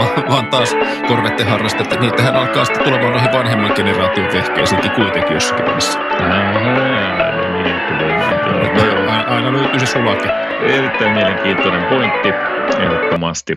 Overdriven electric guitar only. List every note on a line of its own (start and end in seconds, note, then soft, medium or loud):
0.00 0.23 C#3 medium
0.00 0.23 E3 medium
0.00 0.23 A3 medium
0.00 0.23 E4 medium
0.60 0.89 D3 medium
0.60 0.89 F#3 medium
0.60 0.89 A3 medium
0.60 0.88 D4 medium
1.04 1.33 D3 medium
1.04 1.33 F#3 medium
1.04 1.32 A3 medium
1.04 1.33 D4 medium
1.48 1.77 D3 medium
1.48 1.77 F#3 medium
1.48 1.77 A3 medium
1.48 1.76 D4 loud
1.91 2.21 D3 medium
1.91 2.21 F#3 medium
1.91 2.21 A3 medium
1.91 2.20 D4 medium
2.35 2.79 A2 medium
2.35 2.77 E3 loud
2.35 2.58 A3 loud
2.35 2.57 C#4 loud
2.35 2.56 E4 loud
2.57 2.79 A3 medium
2.57 2.79 C#4 medium
2.57 2.80 E4 medium
2.78 3.23 E3 medium
2.78 3.02 A3 medium
2.78 3.02 C#4 medium
2.78 2.99 E4 medium
3.01 3.68 A3 medium
3.01 3.69 C#4 medium
3.01 3.68 E4 medium
3.67 4.10 A2 medium
3.67 4.11 E3 medium
3.67 3.91 A3 loud
3.67 3.90 C#4 loud
3.67 3.88 E4 loud
3.89 4.12 A3 medium
3.89 4.12 C#4 medium
3.89 4.12 E4 medium
4.12 4.33 A2 medium
4.12 4.33 E3 loud
4.12 4.34 A3 loud
4.12 4.35 C#4 loud
4.12 4.34 E4 loud
4.34 4.77 B2 loud
4.34 4.56 F#3 loud
4.34 4.56 B3 loud
4.34 4.54 D4 loud
4.55 4.78 F#3 medium
4.55 4.79 B3 medium
4.55 4.79 D4 medium
4.78 5.22 B2 medium
4.78 5.00 F#3 medium
4.78 5.00 B3 medium
4.78 4.98 D4 medium
4.99 5.66 F#3 medium
4.99 5.67 B3 medium
4.99 5.67 D4 medium
5.67 6.08 B2 loud
5.67 5.88 F#3 medium
5.67 5.88 B3 loud
5.67 5.86 D4 loud
5.87 6.09 F#3 medium
5.87 6.09 B3 medium
5.87 6.10 D4 medium
6.09 6.30 B2 loud
6.09 6.31 F#3 loud
6.09 6.31 B3 loud
6.09 6.31 D4 loud
6.32 6.75 C#3 loud
6.32 6.55 E3 loud
6.32 6.55 A3 loud
6.32 6.53 E4 loud
6.54 6.76 E3 medium
6.54 6.77 A3 medium
6.54 6.78 E4 medium
6.77 7.20 C#3 medium
6.77 6.98 E3 medium
6.77 6.98 A3 medium
6.77 6.97 E4 medium
6.98 7.64 E3 medium
6.98 7.66 A3 medium
6.98 7.65 E4 medium
7.64 8.08 C#3 medium
7.64 7.87 E3 loud
7.64 7.88 A3 loud
7.64 7.86 E4 loud
7.87 8.09 E3 medium
7.87 8.10 A3 medium
7.87 8.09 E4 medium
8.09 8.29 C#3 loud
8.09 8.30 E3 loud
8.09 8.31 A3 loud
8.09 8.30 E4 loud
8.30 8.73 D3 medium
8.30 8.53 F#3 medium
8.30 8.53 A3 loud
8.30 8.51 D4 loud
8.52 8.73 F#3 medium
8.52 8.75 A3 medium
8.52 8.75 D4 medium
8.74 9.18 D3 medium
8.74 8.97 F#3 medium
8.74 8.97 A3 medium
8.74 8.95 D4 medium
8.96 9.62 F#3 medium
8.96 9.63 A3 medium
8.96 9.63 D4 medium
9.62 10.03 D3 loud
9.62 9.85 F#3 loud
9.62 9.85 A3 loud
9.62 9.83 D4 loud
9.85 10.04 F#3 medium
9.85 10.06 A3 medium
9.85 10.05 D4 medium
10.05 10.26 D3 loud
10.05 10.26 F#3 loud
10.05 10.28 A3 loud
10.05 10.27 D4 loud
10.27 10.71 A2 loud
10.27 10.70 E3 medium
10.27 10.51 A3 loud
10.27 10.50 C#4 loud
10.27 10.48 E4 loud
10.49 10.72 A3 medium
10.49 10.72 C#4 medium
10.49 10.72 E4 medium
10.71 11.15 E3 medium
10.71 10.95 A3 medium
10.71 10.94 C#4 medium
10.71 10.92 E4 medium
10.94 11.59 A3 medium
10.94 11.60 C#4 medium
10.94 11.59 E4 medium
11.59 12.02 A2 medium
11.59 12.02 E3 loud
11.59 11.83 A3 loud
11.59 11.82 C#4 loud
11.59 11.80 E4 loud
11.81 12.04 A3 medium
11.81 12.04 C#4 medium
11.81 12.04 E4 medium
12.03 12.23 A2 loud
12.03 12.24 E3 loud
12.03 12.25 A3 loud
12.03 12.25 C#4 loud
12.03 12.24 E4 loud
12.24 12.66 B2 medium
12.24 12.47 F#3 loud
12.24 12.46 B3 loud
12.24 12.44 D4 loud
12.46 12.67 F#3 medium
12.46 12.68 B3 medium
12.46 12.68 D4 medium
12.67 13.11 B2 medium
12.67 12.89 F#3 medium
12.67 12.90 B3 medium
12.67 12.88 D4 medium
12.89 13.16 F#3 medium
12.89 13.16 B3 medium
12.89 13.16 D4 medium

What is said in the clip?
vaan taas korvette harrastelette. Niitähän alkaa sitten tulemaan noihin vanhemman generaation vehkeisiinkin kuitenkin jossakin välissä. Aha, no niin, kyllä meinaat, joo. No joo, Aina, aina löytyy se sulake. erittäin mielenkiintoinen pointti, ehdottomasti.